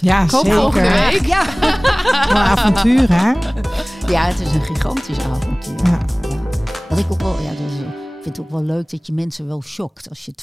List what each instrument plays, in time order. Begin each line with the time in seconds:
0.09 detuned saw bass E1, analog synth pad G3 B3 D4 F#5, synth stab B3 E4 F#4 G4 D5, nylon-string guitar G4, kick, closed hi-hat
0.31 open hi-hat
0.40 analog synth pad G3
0.45 detuned saw bass E1, analog synth pad F#5, closed hi-hat
0.53 clap, closed hi-hat
0.68 kick
0.75 detuned saw bass E1, snare, open hi-hat
0.90 synth stab B3 E4 F#4 G4 D5, nylon-string guitar F#4, closed hi-hat
0.98 closed hi-hat
1.20 detuned saw bass B1, kick, open hi-hat
1.42 clap, closed hi-hat
1.57 detuned saw bass E1, nylon-string guitar F#4
1.64 synth stab B3 E4 F#4 G4 D5, snare, open hi-hat
1.86 detuned saw bass E1, synth stab B3 E4 F#4 G4 D5, nylon-string guitar F#4, kick, closed hi-hat
2.09 open hi-hat
2.23 detuned saw bass E1, closed hi-hat
2.31 clap, closed hi-hat
2.46 kick
2.53 detuned saw bass E1, kick, open hi-hat
2.68 synth stab B3 E4 F#4 G4 D5, nylon-string guitar E4, closed hi-hat
2.75 closed hi-hat
2.90 synth stab B3 E4 F#4 G4 F#5
2.98 detuned saw bass B1, kick, open hi-hat
3.12 synth stab B3 E4 F#4 G4 D5, clap
3.20 clap, closed hi-hat
3.34 detuned saw bass A1, nylon-string guitar E4
3.42 analog synth pad C4 E4, snare, open hi-hat
3.64 detuned saw bass A1, synth stab E4 A4 B4 C5 G5, nylon-string guitar B4, kick, closed hi-hat, shaker
3.79 analog synth pad B5
3.87 open hi-hat, shaker
4.01 detuned saw bass A1, closed hi-hat, shaker
4.08 analog synth pad G5, clap, closed hi-hat, shaker
4.23 kick
4.30 detuned saw bass A1, snare, open hi-hat, shaker
4.45 synth stab E4 A4 B4 C5 G5, nylon-string guitar A4, closed hi-hat, shaker
4.53 closed hi-hat, shaker
4.75 detuned saw bass E1, kick, open hi-hat, shaker
4.90 shaker
4.98 clap, closed hi-hat
5.12 detuned saw bass A1, nylon-string guitar A4
5.20 synth stab E4 A4 B4 C5 G5, snare, open hi-hat, shaker
5.34 shaker
5.42 detuned saw bass A1, synth stab E4 A4 B4 C5 G5, nylon-string guitar A4, kick, closed hi-hat
5.64 open hi-hat, shaker
5.79 detuned saw bass A1, closed hi-hat, shaker
5.86 clap, closed hi-hat, shaker
6.01 kick
6.09 detuned saw bass A1, kick, open hi-hat, shaker
6.23 synth stab E4 A4 B4 C5 G5, nylon-string guitar G4, closed hi-hat, shaker
6.31 closed hi-hat, shaker
6.46 synth stab E4 A4 B4 C5 G5
6.53 detuned saw bass A2, kick, open hi-hat, shaker
6.68 synth stab E4 A4 B4 C5 G5, clap, shaker
6.75 clap, closed hi-hat, shaker
6.90 detuned saw bass E2, nylon-string guitar E4
6.98 snare, open hi-hat, shaker
7.12 closed hi-hat, shaker
7.20 detuned saw bass E1, synth stab B3 E4 F#4 G4 D5, analog synth pad D4, nylon-string guitar E4, kick, crash
7.29 analog synth pad G4
7.36 analog synth pad F#5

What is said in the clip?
Ja, Ik hoop zeker. volgende week. Ja. Wat een avontuur, hè? ja, het is een gigantisch avontuur. Ja. Ja. Wat ik ook wel, ja, dat is, ik vind het ook wel leuk dat je mensen wel shockt als je het